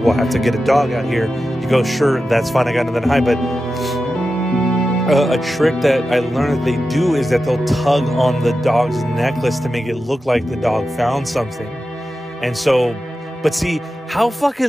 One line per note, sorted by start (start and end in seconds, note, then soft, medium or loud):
0.05 3.00 E2 soft
0.05 2.49 C3 medium
0.05 0.54 E4 soft
0.39 0.91 A3 soft
0.56 1.06 F#4 soft
0.72 1.24 A4 soft
1.04 1.57 E4 soft
1.04 1.55 G4 soft
1.37 1.90 E3 soft
1.53 2.03 F#4 soft
1.70 2.23 A3 soft
2.02 2.55 E4 soft
2.02 3.02 E4 soft
2.36 2.90 E3 soft
2.70 3.04 E4 soft
3.05 6.34 E2 soft
3.05 4.16 B2 medium
3.05 3.60 G4 soft
3.41 4.00 B3 soft
3.58 4.17 B4 soft
3.78 4.37 G4 soft
4.15 5.26 F#3 medium
4.15 4.74 E4 soft
4.15 5.26 A4 soft
4.52 5.10 B2 soft
4.88 5.46 B3 soft
5.24 6.38 E3 soft
5.24 5.84 E4 soft
5.24 6.37 G4 soft
5.62 6.22 B2 soft
5.99 6.37 E4 soft
6.37 10.31 E2 soft
6.37 9.59 D#3 soft
6.37 7.59 F#4 soft
6.77 7.41 B3 soft
7.16 7.83 A4 soft
7.58 8.26 F#4 soft
7.58 8.88 B4 soft
8.01 8.70 B2 soft
8.44 9.17 B3 soft
8.88 9.67 F#4 soft
8.88 9.60 A4 soft
9.36 10.16 B2 soft
9.87 10.35 F#4 soft
10.34 14.41 E2 soft
10.34 14.41 E3 soft
10.34 14.41 G4 soft
10.42 14.41 E3 soft
10.49 14.41 B3 soft
10.55 14.41 G4 soft
10.63 14.41 B4 soft
10.70 14.41 G5 soft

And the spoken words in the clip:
well i have to get a dog out here. You go sure that's fine i got nothing hide. But uh, a trick that i learned that they do is that they'll tug on the dog's necklace to make it look like the dog found something. And so but see how fucking